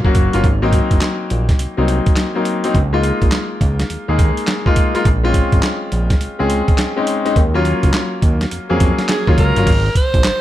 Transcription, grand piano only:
0.00 0.04 F#3 medium
0.00 0.05 A#3 medium
0.00 0.05 C#4 medium
0.00 0.34 F4 loud
0.04 0.21 F#3 medium
0.04 0.21 A#3 medium
0.04 0.21 C#4 medium
0.04 0.22 F#4 medium
0.33 0.44 F#3 medium
0.33 0.44 A#3 medium
0.33 0.44 C#4 medium
0.33 0.44 F4 medium
0.62 1.36 F#3 medium
0.62 1.37 A#3 medium
0.62 1.37 C4 medium
0.62 1.37 D#4 loud
1.77 2.13 F#3 medium
1.77 2.13 A#3 medium
1.77 2.14 C4 medium
1.77 2.14 D#4 medium
2.35 2.52 F#3 medium
2.35 2.52 A#3 medium
2.35 2.52 C4 medium
2.35 2.52 D#4 medium
2.64 2.74 F#3 medium
2.64 2.75 A#3 medium
2.64 2.75 C4 medium
2.64 2.75 D#4 medium
2.93 3.67 G#3 medium
2.93 3.67 A#3 medium
2.93 3.67 D#4 medium
2.93 3.68 F4 loud
4.08 4.44 G#3 medium
4.08 4.44 A#3 medium
4.08 4.44 D#4 medium
4.08 4.45 G#4 medium
4.66 4.83 G#3 medium
4.66 4.83 A#3 medium
4.66 4.83 D#4 medium
4.66 4.83 F4 loud
4.95 5.05 G#3 medium
4.95 5.05 A#3 medium
4.95 5.06 D#4 medium
4.95 5.06 F4 medium
5.23 5.98 G#3 medium
5.23 5.98 C4 medium
5.23 5.98 C#4 medium
5.23 5.98 F4 loud
6.39 6.75 G#3 medium
6.39 6.75 C4 medium
6.39 6.75 C#4 medium
6.39 6.75 G#4 medium
6.96 7.13 G#3 medium
6.96 7.13 C4 medium
6.96 7.14 C#4 medium
6.96 7.14 D#4 medium
7.25 7.36 G#3 medium
7.25 7.36 C4 medium
7.25 7.36 C#4 medium
7.25 7.36 D#4 loud
7.54 8.29 F#3 medium
7.54 8.29 A#3 medium
7.54 8.29 C#4 medium
7.54 8.29 F4 loud
8.69 9.05 F#3 medium
8.69 9.06 A#3 medium
8.69 9.06 C#4 medium
8.69 9.06 G#4 medium
9.27 9.44 F#3 medium
9.27 9.44 A#3 medium
9.27 9.44 C#4 medium
9.27 9.44 F4 medium
9.56 9.67 F#3 medium
9.56 9.67 A#3 medium
9.56 9.67 C#4 medium
9.56 9.67 F4 medium

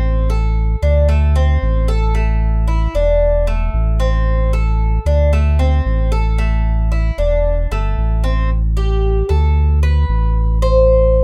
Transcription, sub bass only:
0.00 0.76 A1 medium
0.82 1.58 D2 loud
1.62 2.88 A1 loud
2.94 3.69 E1 loud
3.73 4.99 A1 loud
5.05 5.81 D2 medium
5.85 7.11 A1 medium
7.18 7.67 E1 loud
7.71 7.95 G1 medium
7.97 9.23 A1 medium
9.30 10.05 D2 medium
10.08 11.23 A1 loud

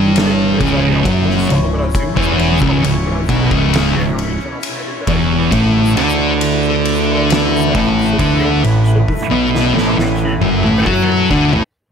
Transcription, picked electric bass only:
0.00 0.56 G1 medium
0.61 1.02 C#1 medium
1.05 1.47 F#1 loud
1.49 1.91 C#1 medium
2.17 2.59 E1 loud
2.62 2.82 C#1 medium
2.84 3.25 C#1 medium
3.29 3.50 B1 medium
3.51 3.93 C#1 medium
3.97 4.38 C#1 medium
5.07 5.49 E1 medium
5.52 5.93 A1 loud
5.96 7.71 D2 loud
7.75 8.16 A1 medium
8.20 8.61 D2 medium
8.64 9.05 A1 medium
9.31 9.72 B1 medium
9.75 9.96 A1 medium
9.97 10.39 A1 medium
10.41 10.62 F#1 medium
10.64 10.85 A1 medium
10.86 11.28 F#2 loud
11.31 11.52 D2 medium
11.52 11.64 A1 loud

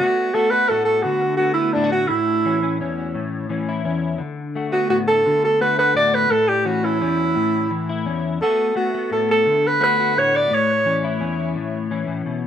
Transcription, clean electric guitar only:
0.01 0.34 A3 medium
0.01 1.38 B3 medium
0.34 1.39 A3 medium
0.34 0.52 F#4 medium
0.53 0.70 F#4 medium
0.70 1.05 A2 medium
0.70 1.75 F#4 medium
1.04 2.10 D3 medium
1.39 4.55 A3 medium
1.39 1.56 B3 medium
1.58 2.10 B3 medium
1.75 2.08 A2 medium
1.75 1.84 E4 medium
1.84 2.10 F#4 medium
2.10 2.80 A2 medium
2.45 3.48 E3 medium
2.45 2.62 C#4 medium
2.63 2.80 C#4 medium
2.81 3.15 E2 medium
2.81 3.49 C#4 medium
3.15 3.85 A2 medium
3.49 4.18 E3 medium
3.49 3.84 C#4 medium
3.69 4.21 E4 medium
3.85 4.20 E2 medium
3.85 4.18 C#4 medium
4.18 5.24 D3 medium
4.55 5.60 A3 medium
4.55 5.60 F#4 medium
4.72 4.89 B3 medium
4.89 5.25 A2 medium
4.89 6.30 B3 medium
5.26 6.31 D3 medium
5.61 8.41 A3 medium
5.61 5.77 F#4 medium
5.79 5.94 F#4 medium
5.94 6.29 A2 medium
5.94 6.28 F#4 medium
6.30 7.00 A2 medium
6.65 7.69 E3 medium
6.65 6.82 C#4 medium
6.83 7.00 C#4 medium
7.01 7.36 E2 medium
7.01 7.70 C#4 medium
7.35 8.05 A2 medium
7.70 8.38 E3 medium
7.70 muted clean electric guitar stroke medium
7.89 8.41 E4 medium
8.05 8.40 E2 medium
8.05 8.39 C#4 medium
8.41 8.75 A3 medium
8.41 8.75 B3 medium
8.41 9.12 F#4 medium
8.41 muted clean electric guitar stroke medium
8.75 9.80 A3 medium
8.75 8.93 B3 medium
8.94 10.51 B3 medium
9.11 9.46 A2 medium
9.46 10.51 D3 medium
9.80 12.29 A3 medium
9.80 9.98 F#4 medium
10.00 10.16 F#4 medium
10.17 10.49 A2 medium
10.17 10.49 F#4 medium
10.50 11.21 A2 medium
10.85 11.90 E3 medium
10.85 11.19 C#4 medium
11.04 12.46 E4 medium
11.20 11.55 E2 medium
11.20 11.90 C#4 medium
11.55 12.06 A2 medium
11.91 12.46 E3 medium
11.91 12.46 C#4 medium
12.07 12.25 A2 medium
12.26 12.43 B2 medium

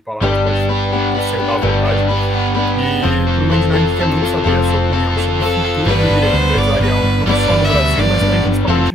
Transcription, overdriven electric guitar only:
0.22 1.40 G3 medium
0.46 1.64 D4 medium
0.69 1.14 B4 medium
0.92 1.37 B3 medium
1.15 2.07 B4 medium
1.38 2.32 B3 medium
1.62 2.81 G3 medium
1.85 3.04 D4 medium
2.09 2.54 B4 medium
2.33 2.80 B3 medium
2.55 3.03 B4 medium
2.81 3.04 B3 medium
3.04 4.22 F3 medium
3.27 4.45 C4 medium
3.51 4.00 A4 medium
3.75 4.24 F4 medium
4.01 4.92 A4 medium
4.25 5.16 F4 medium
4.47 5.64 F3 medium
4.70 5.87 C4 medium
4.93 5.41 A4 medium
5.18 5.63 F4 medium
5.42 5.88 A4 medium
5.64 5.87 F4 medium
5.86 7.25 G3 medium
5.86 7.27 B3 medium
5.86 7.26 D4 medium
5.86 7.27 B4 medium
7.26 8.66 G3 medium
7.26 8.67 B3 medium
7.26 8.66 D4 medium
7.26 8.67 B4 medium
8.68 8.90 F3 medium
8.68 8.90 A3 medium
8.68 8.90 C4 medium
8.68 8.90 F4 medium
8.68 8.90 A4 medium

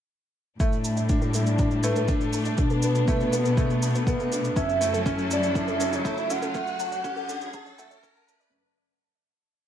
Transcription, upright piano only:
0.60 0.74 A3 medium
1.10 1.33 D4 medium
1.35 1.49 E4 medium
1.59 1.83 D4 medium
1.84 1.98 A3 medium
2.09 2.32 D4 medium
2.59 2.82 D4 medium
2.84 3.07 B3 medium
3.08 3.22 A3 medium
3.33 3.56 B3 medium
3.57 3.72 A3 medium
4.07 4.31 B3 medium
4.32 4.46 D4 medium
4.56 4.80 C#4 medium
4.81 4.95 A3 loud
5.06 5.30 C#4 loud
5.55 5.79 E4 medium
5.80 6.04 C#4 medium
6.05 6.19 A3 medium
6.30 6.54 C#4 medium
6.55 6.69 A3 medium
7.04 7.28 C#4 loud
7.29 7.44 D4 medium
7.53 7.78 C#4 medium
7.78 7.93 A3 loud
8.03 8.27 C#4 loud

